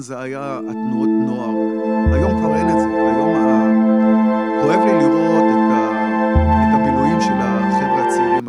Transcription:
0.19 A3 A5
0.29 E4
1.06 C5
2.06 G5, mid tom
6.35 mid tom
6.77 G3
7.33 A#4
7.51 F4

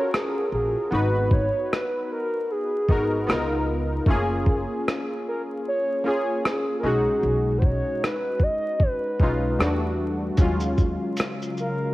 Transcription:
Already playing: C#4 F4 F#4 A4 A#4 C#5
0.14 G#4, cross-stick
0.52 A#1 G#4
0.91 G#1 B3 D#4 F#4 B4
1.31 C#5, kick
1.72 B4, cross-stick
2.12 A#4
2.51 G#4
2.88 G#1 B3 D#4 F#4 A#4, kick
3.27 C#2 B3 D#4 F4 A#4, cross-stick
4.06 F#1 A3 C#4 F4, kick
4.10 A#3 G#4
4.46 kick
4.88 cross-stick
5.28 A#4
5.68 C#5
6.04 A#3 C#4 F4 G#4 C#5
6.45 G#4, cross-stick
6.80 B1 G#3 A#4
6.84 C#4 D#4 F#4 G#4
7.23 B1
7.58 C5, kick
7.65 C#5
8.04 B4, cross-stick
8.40 D#5, kick
8.80 B4, kick
9.20 B1 G#3 C#4 D#4 F4, kick
9.59 E2 G3 A3 D4 F#4, cross-stick
10.37 D#2 C#3 F#3 G#3 C#4 F5, kick, closed hi-hat, shaker
10.41 F4
10.60 shaker
10.78 kick, shaker
11.17 cross-stick, closed hi-hat, shaker
11.42 shaker
11.57 A#4, shaker

